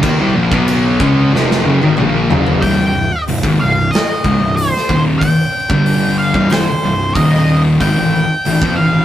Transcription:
0.03 D#2 D#3 A#3, kick, crash
0.18 C2 C3 G3
0.35 A#1 A#2 F3
0.52 B1 B2 F#3 B3, kick
0.68 crash
1.00 C#2 C#3 G#3 C#4, kick
1.33 F1 F2 C3 F3, snare
1.51 snare
1.65 F#1 F#2 C#3
1.81 G#1 G#2 D#3, high tom
1.97 A#1 A#2 F3 A#3, mid tom
2.30 F#1 F#2 C#3 F#3, floor tom
2.46 floor tom
2.62 C1 C2 G2 G5, kick, open hi-hat
2.78 C1 C2 G2
3.28 C1 C2 G2, open hi-hat
3.43 G#1 G#2 D#3, kick
3.60 C1 C2 G2 F5
3.91 D#5, open hi-hat
3.95 snare
4.24 C#1 C#2 G#2, kick
4.41 C1 C2 G2
4.56 C5, open hi-hat
4.76 snare
4.89 D#1 D#2 A#2 D#3, kick
5.18 G5, kick, open hi-hat
5.69 G1 G2 D3 G3, kick
5.86 open hi-hat
6.18 F5
6.34 C1 C2 G2, kick
6.50 C1 C2 G2 C5, snare, open hi-hat
6.68 muted picked electric bass stroke, muted distorted electric guitar stroke
6.83 C1 C2 G2
7.15 D#1 D#2 A#2 D#3 D#5, kick, open hi-hat
7.34 snare
7.80 G#1 G#2 D#3 G5, kick, open hi-hat
7.98 G#1 A2 E3
8.45 G#1 A2 E3, open hi-hat
8.61 F2 F3 C4, kick
8.76 G#1 A2 F5
8.80 E3

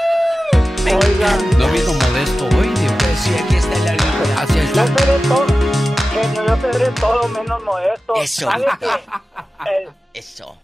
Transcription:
0.53 D#2 F#3 A#3 D#4 F#4 A#4 D#5 A#5 D#6, kick, closed hi-hat
0.65 closed hi-hat
0.77 D#1 F#4, open hi-hat
0.90 F#3 A#3 D#4 F#4, closed hi-hat
1.02 D#2, kick, clap, closed hi-hat
1.15 closed hi-hat
1.27 D#1 F#3 A#3 D#4 F4, open hi-hat
1.40 closed hi-hat
1.52 D#2 A#4, kick, closed hi-hat
1.64 F#3 A#3 D#4 F#4, closed hi-hat
1.77 D#1, open hi-hat
1.89 closed hi-hat
2.01 D#2, kick, clap, closed hi-hat
2.14 F#3 A#3 D#4 F#4, closed hi-hat
2.26 D#1 F#4, open hi-hat
2.39 closed hi-hat
2.51 G#1 G#3 B3 D#4 F#4 G#4 D#5 G#5 B5, kick, closed hi-hat
2.64 closed hi-hat
2.76 G#2 G#4, open hi-hat
2.88 G#3 B3 D#4 F#4, closed hi-hat
3.01 G#1 G#4, kick, clap, closed hi-hat
3.13 closed hi-hat
3.25 G#2 G#3 B3 D#4 F4 F#4, open hi-hat
3.38 closed hi-hat
3.50 G#1 G#4, kick, closed hi-hat
3.63 G#3 B3 D#4 F#4, closed hi-hat
3.75 G#2, open hi-hat
3.87 closed hi-hat
4.00 G#1, kick, clap, closed hi-hat
4.12 G#3 B3 D#4 F#4, closed hi-hat
4.25 G#2, open hi-hat
4.37 closed hi-hat
4.49 C#2 G#3 C#4 D#4 F4 F5 C#6, kick, closed hi-hat
4.62 closed hi-hat
4.74 C#3 F4, open hi-hat
4.87 G#3 C#4 D#4 F4, closed hi-hat
4.99 C#2, kick, clap, closed hi-hat
5.11 closed hi-hat
5.24 C#3 G#3 C#4 D#4 F4, open hi-hat
5.36 closed hi-hat
5.49 C#2 G#4, kick, closed hi-hat
5.61 G#3 C#4 D#4 F4, closed hi-hat
5.73 C#3, open hi-hat
5.86 closed hi-hat
5.98 C#2, kick, clap, closed hi-hat
6.11 G#3 C#4 D#4 F4, closed hi-hat
6.23 C#3 F4, open hi-hat
6.36 closed hi-hat
6.48 A#1 F3 A#3 C#4 F4 A#4 C#5, kick, closed hi-hat
6.60 closed hi-hat
6.73 A#2 G#4, open hi-hat
6.85 F3 A#3 C#4 F4, closed hi-hat
6.97 A#1 A#4, kick, clap, closed hi-hat
7.10 closed hi-hat
7.22 A#2 F3 A#3 C#4 D#4 G#4, open hi-hat
7.35 closed hi-hat
7.47 A#1 A#4, kick, closed hi-hat
7.59 F3 A#3 C#4 F4, closed hi-hat
7.72 A#2 F3 A#3 C#4 A#4, open hi-hat
7.84 closed hi-hat
7.97 A#1, kick, clap, closed hi-hat
8.09 F3 A#3 C#4 F4, closed hi-hat
8.21 A#2, open hi-hat
8.34 closed hi-hat

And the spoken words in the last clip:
Me Oiga, No vino modesto hoy, Diva. Eh, sí, aquí está en la línea. Así yo está. seré todo, genio, yo seré todo menos modesto. Eso. ¿Sabe que el- Eso.